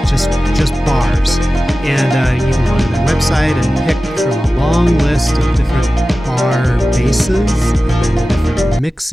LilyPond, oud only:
\new Staff \with { instrumentName = "Oud" } { \clef bass \time 4/4 \key f \minor \tempo 4 = 109 f16 g16 f16 aes16 ees'16 f'16 ees16 ees16 ees16 f16 c'16 f'16 ees'16 ees16 g16 f'16 | f16 g16 f16 aes16 ees'16 f'16 ees16 ees16 ees16 f16 c'16 f'16 ees'16 ees16 g16 f'16 | f16 g16 f16 aes16 ees'16 f'16 ees16 ees16 ees16 f16 c'16 f'16 ees'16 ees16 g16 f'16 | f16 g16 f16 aes16 ees'16 f'16 ees16 ees16 ees16 f16 c'16 f'16 ees'16 ees16 g16 f'16 | }